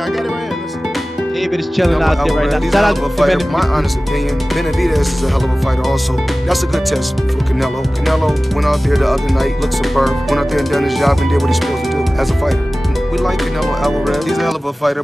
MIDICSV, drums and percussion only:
0, 0, Header, 1, 2, 480
1, 0, Start_track
1, 0, Tempo, 444444
1, 72, Time_signature, 4, 2, 24, 8
1, 15682, End_track
2, 0, Start_track
2, 0, Title_t, "Drums"
2, 192, Note_on_c, 9, 37, 98
2, 300, Note_off_c, 9, 37, 0
2, 1028, Note_on_c, 9, 26, 96
2, 1031, Note_on_c, 9, 38, 114
2, 1136, Note_off_c, 9, 26, 0
2, 1139, Note_off_c, 9, 38, 0
2, 1992, Note_on_c, 9, 36, 116
2, 1992, Note_on_c, 9, 42, 78
2, 2100, Note_off_c, 9, 36, 0
2, 2100, Note_off_c, 9, 42, 0
2, 2232, Note_on_c, 9, 36, 93
2, 2340, Note_off_c, 9, 36, 0
2, 2471, Note_on_c, 9, 42, 79
2, 2579, Note_off_c, 9, 42, 0
2, 2711, Note_on_c, 9, 42, 77
2, 2819, Note_off_c, 9, 42, 0
2, 2949, Note_on_c, 9, 26, 94
2, 2951, Note_on_c, 9, 38, 114
2, 2953, Note_on_c, 9, 42, 80
2, 3057, Note_off_c, 9, 26, 0
2, 3059, Note_off_c, 9, 38, 0
2, 3061, Note_off_c, 9, 42, 0
2, 3193, Note_on_c, 9, 42, 77
2, 3301, Note_off_c, 9, 42, 0
2, 3431, Note_on_c, 9, 42, 85
2, 3539, Note_off_c, 9, 42, 0
2, 3673, Note_on_c, 9, 42, 93
2, 3781, Note_off_c, 9, 42, 0
2, 3912, Note_on_c, 9, 36, 117
2, 3912, Note_on_c, 9, 42, 81
2, 4020, Note_off_c, 9, 36, 0
2, 4020, Note_off_c, 9, 42, 0
2, 4152, Note_on_c, 9, 36, 93
2, 4260, Note_off_c, 9, 36, 0
2, 4392, Note_on_c, 9, 42, 81
2, 4500, Note_off_c, 9, 42, 0
2, 4632, Note_on_c, 9, 42, 50
2, 4740, Note_off_c, 9, 42, 0
2, 4753, Note_on_c, 9, 42, 78
2, 4861, Note_off_c, 9, 42, 0
2, 4868, Note_on_c, 9, 26, 92
2, 4871, Note_on_c, 9, 38, 120
2, 4873, Note_on_c, 9, 42, 76
2, 4976, Note_off_c, 9, 26, 0
2, 4979, Note_off_c, 9, 38, 0
2, 4981, Note_off_c, 9, 42, 0
2, 5111, Note_on_c, 9, 36, 93
2, 5113, Note_on_c, 9, 42, 78
2, 5219, Note_off_c, 9, 36, 0
2, 5221, Note_off_c, 9, 42, 0
2, 5352, Note_on_c, 9, 36, 94
2, 5352, Note_on_c, 9, 42, 87
2, 5431, Note_off_c, 9, 42, 0
2, 5431, Note_on_c, 9, 42, 70
2, 5460, Note_off_c, 9, 36, 0
2, 5471, Note_on_c, 9, 38, 68
2, 5512, Note_off_c, 9, 42, 0
2, 5512, Note_on_c, 9, 42, 50
2, 5579, Note_off_c, 9, 38, 0
2, 5592, Note_on_c, 9, 46, 66
2, 5620, Note_off_c, 9, 42, 0
2, 5700, Note_off_c, 9, 46, 0
2, 5713, Note_on_c, 9, 36, 106
2, 5821, Note_off_c, 9, 36, 0
2, 5831, Note_on_c, 9, 42, 77
2, 5832, Note_on_c, 9, 36, 118
2, 5939, Note_off_c, 9, 42, 0
2, 5940, Note_off_c, 9, 36, 0
2, 6072, Note_on_c, 9, 36, 93
2, 6180, Note_off_c, 9, 36, 0
2, 6311, Note_on_c, 9, 42, 82
2, 6419, Note_off_c, 9, 42, 0
2, 6552, Note_on_c, 9, 42, 78
2, 6660, Note_off_c, 9, 42, 0
2, 6788, Note_on_c, 9, 26, 91
2, 6791, Note_on_c, 9, 38, 116
2, 6793, Note_on_c, 9, 42, 78
2, 6896, Note_off_c, 9, 26, 0
2, 6899, Note_off_c, 9, 38, 0
2, 6901, Note_off_c, 9, 42, 0
2, 7032, Note_on_c, 9, 42, 78
2, 7140, Note_off_c, 9, 42, 0
2, 7270, Note_on_c, 9, 42, 86
2, 7378, Note_off_c, 9, 42, 0
2, 7513, Note_on_c, 9, 42, 91
2, 7621, Note_off_c, 9, 42, 0
2, 7752, Note_on_c, 9, 36, 122
2, 7752, Note_on_c, 9, 42, 79
2, 7860, Note_off_c, 9, 36, 0
2, 7860, Note_off_c, 9, 42, 0
2, 7872, Note_on_c, 9, 37, 97
2, 7980, Note_off_c, 9, 37, 0
2, 7993, Note_on_c, 9, 36, 97
2, 8101, Note_off_c, 9, 36, 0
2, 8232, Note_on_c, 9, 42, 78
2, 8340, Note_off_c, 9, 42, 0
2, 8472, Note_on_c, 9, 36, 98
2, 8472, Note_on_c, 9, 42, 46
2, 8580, Note_off_c, 9, 36, 0
2, 8580, Note_off_c, 9, 42, 0
2, 8592, Note_on_c, 9, 42, 80
2, 8700, Note_off_c, 9, 42, 0
2, 8708, Note_on_c, 9, 26, 95
2, 8711, Note_on_c, 9, 38, 118
2, 8713, Note_on_c, 9, 42, 75
2, 8816, Note_off_c, 9, 26, 0
2, 8819, Note_off_c, 9, 38, 0
2, 8821, Note_off_c, 9, 42, 0
2, 8951, Note_on_c, 9, 36, 90
2, 8952, Note_on_c, 9, 42, 47
2, 9032, Note_off_c, 9, 42, 0
2, 9032, Note_on_c, 9, 42, 64
2, 9059, Note_off_c, 9, 36, 0
2, 9112, Note_off_c, 9, 42, 0
2, 9112, Note_on_c, 9, 42, 82
2, 9192, Note_off_c, 9, 42, 0
2, 9192, Note_on_c, 9, 36, 93
2, 9192, Note_on_c, 9, 42, 73
2, 9300, Note_off_c, 9, 36, 0
2, 9300, Note_off_c, 9, 42, 0
2, 9312, Note_on_c, 9, 42, 72
2, 9420, Note_off_c, 9, 42, 0
2, 9432, Note_on_c, 9, 46, 65
2, 9540, Note_off_c, 9, 46, 0
2, 9553, Note_on_c, 9, 36, 101
2, 9661, Note_off_c, 9, 36, 0
2, 9672, Note_on_c, 9, 36, 122
2, 9672, Note_on_c, 9, 42, 84
2, 9780, Note_off_c, 9, 36, 0
2, 9780, Note_off_c, 9, 42, 0
2, 9912, Note_on_c, 9, 42, 54
2, 9912, Note_on_c, 9, 46, 72
2, 10020, Note_off_c, 9, 42, 0
2, 10020, Note_off_c, 9, 46, 0
2, 10032, Note_on_c, 9, 36, 97
2, 10032, Note_on_c, 9, 42, 56
2, 10140, Note_off_c, 9, 36, 0
2, 10140, Note_off_c, 9, 42, 0
2, 10151, Note_on_c, 9, 42, 76
2, 10259, Note_off_c, 9, 42, 0
2, 10392, Note_on_c, 9, 42, 84
2, 10500, Note_off_c, 9, 42, 0
2, 10628, Note_on_c, 9, 26, 98
2, 10631, Note_on_c, 9, 38, 120
2, 10633, Note_on_c, 9, 42, 78
2, 10736, Note_off_c, 9, 26, 0
2, 10739, Note_off_c, 9, 38, 0
2, 10741, Note_off_c, 9, 42, 0
2, 10872, Note_on_c, 9, 42, 87
2, 10980, Note_off_c, 9, 42, 0
2, 11110, Note_on_c, 9, 42, 95
2, 11218, Note_off_c, 9, 42, 0
2, 11352, Note_on_c, 9, 42, 54
2, 11432, Note_off_c, 9, 42, 0
2, 11432, Note_on_c, 9, 42, 74
2, 11512, Note_off_c, 9, 42, 0
2, 11512, Note_on_c, 9, 42, 95
2, 11592, Note_off_c, 9, 42, 0
2, 11592, Note_on_c, 9, 42, 83
2, 11700, Note_off_c, 9, 42, 0
2, 11831, Note_on_c, 9, 46, 75
2, 11939, Note_off_c, 9, 46, 0
2, 11952, Note_on_c, 9, 36, 100
2, 12060, Note_off_c, 9, 36, 0
2, 12072, Note_on_c, 9, 42, 73
2, 12180, Note_off_c, 9, 42, 0
2, 12312, Note_on_c, 9, 42, 79
2, 12420, Note_off_c, 9, 42, 0
2, 12548, Note_on_c, 9, 26, 96
2, 12551, Note_on_c, 9, 38, 117
2, 12553, Note_on_c, 9, 42, 81
2, 12656, Note_off_c, 9, 26, 0
2, 12659, Note_off_c, 9, 38, 0
2, 12661, Note_off_c, 9, 42, 0
2, 12792, Note_on_c, 9, 42, 85
2, 12900, Note_off_c, 9, 42, 0
2, 13031, Note_on_c, 9, 42, 94
2, 13032, Note_on_c, 9, 36, 97
2, 13139, Note_off_c, 9, 42, 0
2, 13140, Note_off_c, 9, 36, 0
2, 13272, Note_on_c, 9, 36, 97
2, 13273, Note_on_c, 9, 42, 84
2, 13380, Note_off_c, 9, 36, 0
2, 13381, Note_off_c, 9, 42, 0
2, 13512, Note_on_c, 9, 36, 126
2, 13512, Note_on_c, 9, 42, 82
2, 13620, Note_off_c, 9, 36, 0
2, 13620, Note_off_c, 9, 42, 0
2, 13752, Note_on_c, 9, 46, 71
2, 13753, Note_on_c, 9, 42, 56
2, 13860, Note_off_c, 9, 46, 0
2, 13861, Note_off_c, 9, 42, 0
2, 13872, Note_on_c, 9, 36, 103
2, 13872, Note_on_c, 9, 42, 54
2, 13980, Note_off_c, 9, 36, 0
2, 13980, Note_off_c, 9, 42, 0
2, 13992, Note_on_c, 9, 42, 75
2, 14100, Note_off_c, 9, 42, 0
2, 14232, Note_on_c, 9, 42, 84
2, 14340, Note_off_c, 9, 42, 0
2, 14469, Note_on_c, 9, 26, 97
2, 14471, Note_on_c, 9, 38, 118
2, 14473, Note_on_c, 9, 42, 79
2, 14577, Note_off_c, 9, 26, 0
2, 14579, Note_off_c, 9, 38, 0
2, 14581, Note_off_c, 9, 42, 0
2, 14712, Note_on_c, 9, 42, 89
2, 14820, Note_off_c, 9, 42, 0
2, 14950, Note_on_c, 9, 42, 90
2, 15058, Note_off_c, 9, 42, 0
2, 15192, Note_on_c, 9, 42, 53
2, 15272, Note_off_c, 9, 42, 0
2, 15272, Note_on_c, 9, 42, 72
2, 15352, Note_off_c, 9, 42, 0
2, 15352, Note_on_c, 9, 42, 91
2, 15432, Note_off_c, 9, 42, 0
2, 15432, Note_on_c, 9, 42, 81
2, 15540, Note_off_c, 9, 42, 0
2, 15553, Note_on_c, 9, 37, 100
2, 15661, Note_off_c, 9, 37, 0
2, 15682, End_track
0, 0, End_of_file